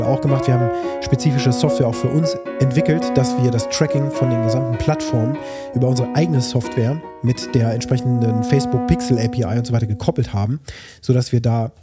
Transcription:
Already playing: trombone D#4
0.05 ukulele D#4 F#4 C#5
0.27 ukulele F4 G#4 B4 C#5, trombone F4
0.59 ukulele F4 G#4 C#5
0.82 trombone C#4, ukulele F4 G#4 B4 C#5
1.16 trombone B3
1.36 ukulele F4 G#4 B4 C#5
1.67 ukulele F4 G#4 C#5
1.92 ukulele F4 G#4 B4 C#5
2.22 ukulele F4 G#4 C#5
2.45 trombone B3, ukulele C#4 F#4 B4 C#5
2.78 ukulele C#4 F#4 C#5
3.01 ukulele C#4 F#4 B4 C#5
3.57 ukulele C#4 F#4 A#4 C#5, trombone C#4
3.88 ukulele C#4 F#4 C#5, trombone D#4
4.12 ukulele C#4 F#4 A#4 C#5, trombone E4
4.46 ukulele C#4 F#4 C#5
4.72 ukulele D#4 F#4 A#4 B4, trombone E4
4.87 trombone D#4
5.07 ukulele D#4 F#4 A#4
5.34 ukulele D#4 F#4 A#4 B4
5.38 trombone C#4
5.73 trombone B3
5.96 ukulele D#4 F#4 A#4 B4
6.35 ukulele D#4 F#4 A#4
6.64 ukulele D#4 F#4 A#4 B4
7.03 ukulele D#4 F#4 A#4
7.27 ukulele B4
7.35 trombone B3, ukulele D#4
7.42 ukulele F#4
7.48 ukulele A#4

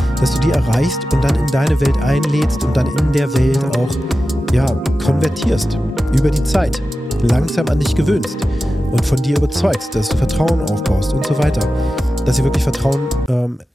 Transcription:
Already playing: tine electric piano C#3, ambient pad A#4 A#5
0.00 analog synth bass A#1, tine electric piano G#3 C4, ambient pad C#6
0.17 closed hi-hat
0.36 closed hi-hat
0.54 kick, closed hi-hat
0.73 cross-stick, closed hi-hat
0.92 closed hi-hat
1.11 analog synth bass A#1, closed hi-hat
1.29 analog synth bass A#2, kick, closed hi-hat
1.48 closed hi-hat
1.67 kick, closed hi-hat
1.85 analog synth bass A#1, tine electric piano G#3 F4, kick, closed hi-hat
2.23 cross-stick, closed hi-hat
2.42 analog synth bass A#1, kick, closed hi-hat
2.61 analog synth bass D2, closed hi-hat
2.96 analog synth bass C#2, tine electric piano C#4 A#4, ambient pad C5 F5 D#6, kick, closed hi-hat
3.17 closed hi-hat
3.34 analog synth bass C#3, tine electric piano D#3 F3 C4 G#4, kick, closed hi-hat
3.54 analog synth bass C#3, closed hi-hat
3.65 tine electric piano F#4
3.71 tine electric piano C4 G4, cross-stick, closed hi-hat
3.92 analog synth bass C#2, closed hi-hat
4.09 analog synth bass C#2, tine electric piano G#3 F4, kick, closed hi-hat
4.29 closed hi-hat
4.48 analog synth bass D#2, kick, closed hi-hat
4.67 closed hi-hat
4.84 analog synth bass F2, tine electric piano G#3 F4, kick, closed hi-hat
5.05 analog synth bass F2
5.24 cross-stick, closed hi-hat
5.42 analog synth bass C#2, kick, closed hi-hat
5.61 analog synth bass A1, closed hi-hat
5.97 analog synth bass G#1, tine electric piano D#4 A#4, ambient pad A#4 G5 C6, kick, closed hi-hat
6.17 closed hi-hat
6.35 tine electric piano C3 A#3 G4, closed hi-hat
6.54 kick, closed hi-hat
6.73 cross-stick, closed hi-hat
6.92 closed hi-hat
7.10 analog synth bass G#1, tine electric piano C4 G#4, closed hi-hat
7.29 analog synth bass G#2, kick, closed hi-hat
7.47 tine electric piano A#3 G4, closed hi-hat
7.67 kick, closed hi-hat
7.85 analog synth bass G#1, tine electric piano G3 D#4, kick, closed hi-hat
8.23 cross-stick, closed hi-hat
8.42 analog synth bass G#1, kick, closed hi-hat
8.61 analog synth bass F#1, closed hi-hat
8.97 analog synth bass F1, tine electric piano D#4 A#4, ambient pad A#4 A#5 D#6, kick, closed hi-hat
9.17 closed hi-hat
9.36 analog synth bass F2, kick, closed hi-hat
9.54 analog synth bass F2, closed hi-hat
9.73 cross-stick, closed hi-hat
9.92 analog synth bass F1, closed hi-hat
10.09 analog synth bass F1, tine electric piano D#3 G3 G#3 A#3 D#4 C5, kick, closed hi-hat
10.29 closed hi-hat
10.47 tine electric piano D#4 A#4, kick, closed hi-hat
10.67 closed hi-hat
10.84 analog synth bass G1, tine electric piano D#4 C5, kick, closed hi-hat
11.22 tine electric piano G4 D#5, cross-stick, closed hi-hat
11.42 analog synth bass G#1, kick, closed hi-hat
11.59 analog synth bass B1, tine electric piano D#4 C5, closed hi-hat
11.97 analog synth bass A#1, tine electric piano C#4 A#4, ambient pad C#6, kick, closed hi-hat
12.18 closed hi-hat
12.36 closed hi-hat
12.54 kick, closed hi-hat
12.73 cross-stick, closed hi-hat
12.92 closed hi-hat
13.10 analog synth bass A#1, tine electric piano C#3 G#3 C4, closed hi-hat

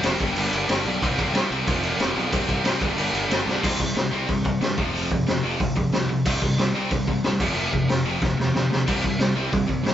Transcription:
0.03 picked electric bass F1, distorted electric guitar C3 G3 C4, snare, crash
0.19 picked electric bass G1, distorted electric guitar G2 D3 G3, kick, crash
0.36 picked electric bass G1, distorted electric guitar G2 D3 G3, crash
0.52 picked electric bass G1, distorted electric guitar G2 D3 G3, crash
0.69 picked electric bass G1, distorted electric guitar G2 D3 G3, snare, crash
0.85 picked electric bass B1, distorted electric guitar G2 D3 G3, crash
1.02 picked electric bass C2, distorted electric guitar C3 G3 C4, kick, crash
1.18 picked electric bass C2, distorted electric guitar C3 G3 C4, kick, crash
1.33 picked electric bass C2, distorted electric guitar C3 G3 C4, snare, crash
1.51 picked electric bass C2, distorted electric guitar C3 G3 C4, crash
1.67 picked electric bass F1, distorted electric guitar F2 C3 F3, kick, crash
1.83 distorted electric guitar F2 C3 F3, crash
2.00 picked electric bass F1, distorted electric guitar F2 C3 F3, snare, crash
2.16 picked electric bass B1, distorted electric guitar F2 C3 F3, crash
2.32 picked electric bass C2, distorted electric guitar C3 G3 C4, kick, crash
2.48 picked electric bass C2, distorted electric guitar C3 G3 C4, kick, crash
2.64 picked electric bass C2, distorted electric guitar C3 G3 C4, snare, crash
2.81 picked electric bass G1, distorted electric guitar G2 D3 G3, kick, crash
2.96 picked electric bass G1, distorted electric guitar G2 D3 G3, crash
3.13 picked electric bass G1, distorted electric guitar G2 D3 G3, crash
3.29 picked electric bass G1, distorted electric guitar G2 D3 G3, snare, crash
3.46 picked electric bass C2, distorted electric guitar G2 D3 G3, snare
3.62 picked electric bass C2, distorted electric guitar C3 G3 C4, kick, crash
3.79 distorted electric guitar C3 G3, kick
3.94 picked electric bass C2, distorted electric guitar C3 G3, snare, open hi-hat
4.11 picked electric bass C2, distorted electric guitar C3 G3 C4
4.28 picked electric bass C2, distorted electric guitar C3 G3, kick, open hi-hat
4.45 distorted electric guitar C3 G3, kick
4.61 picked electric bass G2, distorted electric guitar C3 G3, snare, open hi-hat
4.77 picked electric bass F1, distorted electric guitar F2 C3 F3, kick
4.93 picked electric bass F1, distorted electric guitar F2 C3 F3, open hi-hat
5.11 picked electric bass F1, distorted electric guitar F2 C3, kick
5.26 picked electric bass F1, distorted electric guitar F2 C3, snare, open hi-hat
5.41 picked electric bass F1, distorted electric guitar F2 C3 F3
5.59 picked electric bass A1, distorted electric guitar F2 C3, kick, open hi-hat
5.75 picked electric bass F1, distorted electric guitar F2 C3, kick
5.91 picked electric bass C2, distorted electric guitar F2 C3, snare, open hi-hat
6.09 distorted electric guitar F2 C3
6.25 picked electric bass C2, distorted electric guitar C3 G3 C4, kick, crash
6.42 distorted electric guitar C3 G3, kick
6.57 picked electric bass C2, distorted electric guitar C3 G3, snare, open hi-hat
6.73 picked electric bass C2, distorted electric guitar C3 G3 C4
6.91 picked electric bass C2, distorted electric guitar C3 G3, kick, open hi-hat
7.07 distorted electric guitar C3 G3, kick
7.23 picked electric bass A1, distorted electric guitar C3 G3, snare, open hi-hat
7.40 picked electric bass F1, distorted electric guitar F2 C3 F3, kick, crash
7.55 picked electric bass F1, distorted electric guitar F2 C3 F3
7.72 picked electric bass F1, distorted electric guitar F2 C3, kick
7.88 picked electric bass F1, distorted electric guitar F2 C3, snare, open hi-hat
8.05 picked electric bass F1, distorted electric guitar F2 C3 F3
8.21 picked electric bass A1, distorted electric guitar F2 C3, kick, snare
8.37 picked electric bass F1, distorted electric guitar F2 C3, snare
8.53 picked electric bass D2, distorted electric guitar F2 C3, snare
8.70 distorted electric guitar F2 C3, snare
8.86 picked electric bass C2, distorted electric guitar C3 G3 C4, kick, crash
9.03 distorted electric guitar C3 G3, kick
9.19 picked electric bass C2, distorted electric guitar C3 G3, snare, open hi-hat
9.36 picked electric bass C2, distorted electric guitar C3 G3 C4
9.51 picked electric bass C2, distorted electric guitar C3 G3, kick, open hi-hat
9.68 distorted electric guitar C3 G3, kick
9.84 picked electric bass A1, distorted electric guitar C3 G3, snare, open hi-hat

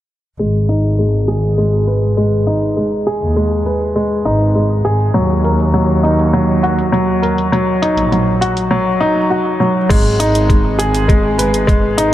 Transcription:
0.39 double bass section G#1, upright piano G#3, closed hi-hat
0.69 upright piano D#4, closed hi-hat
0.84 closed hi-hat
0.99 upright piano G#3, closed hi-hat
1.28 upright piano G#4, closed hi-hat
1.44 closed hi-hat
1.58 upright piano G#3, closed hi-hat
1.87 upright piano B4, closed hi-hat
2.03 closed hi-hat
2.17 upright piano G#3, closed hi-hat
2.47 upright piano D#4, closed hi-hat
2.62 closed hi-hat
2.77 upright piano G#3, closed hi-hat
3.07 upright piano G#4, closed hi-hat
3.22 double bass section D#2, closed hi-hat
3.36 upright piano G#3, closed hi-hat
3.66 upright piano B4, closed hi-hat
3.81 closed hi-hat
3.96 upright piano G#3, closed hi-hat
4.25 double bass section G#1, upright piano D#4, closed hi-hat
4.41 closed hi-hat
4.55 upright piano G#3, closed hi-hat
4.85 double bass section G#1, upright piano G#4, closed hi-hat
5.00 closed hi-hat
5.14 double bass section D#2, upright piano F#3, closed hi-hat
5.44 upright piano A#4, closed hi-hat
5.60 closed hi-hat
5.74 upright piano F#3, closed hi-hat
6.03 upright piano D#4, closed hi-hat
6.19 closed hi-hat
6.33 upright piano F#3, closed hi-hat
6.63 upright piano F#4, closed hi-hat
6.79 closed hi-hat
6.92 upright piano F#3, closed hi-hat
7.22 upright piano A#4, closed hi-hat
7.38 closed hi-hat
7.52 upright piano F#3, closed hi-hat
7.82 upright piano D#4, closed hi-hat
7.97 double bass section A#1, closed hi-hat
8.12 upright piano F#3, closed hi-hat
8.41 upright piano F#4, closed hi-hat
8.57 closed hi-hat
8.71 upright piano F#3
9.01 upright piano D#4
9.30 upright piano F#4
9.60 upright piano F#3
9.89 double bass section G#1, upright piano G#3, string section G#3 B3 D#4, kick, closed hi-hat, crash
10.20 upright piano D#4, closed hi-hat
10.35 closed hi-hat
10.49 upright piano G#3, kick, closed hi-hat
10.79 upright piano G#4, closed hi-hat
10.95 closed hi-hat
11.08 upright piano G#3, kick, closed hi-hat
11.38 upright piano B4, closed hi-hat
11.54 closed hi-hat
11.67 upright piano G#3, kick, closed hi-hat
11.98 upright piano D#4, closed hi-hat

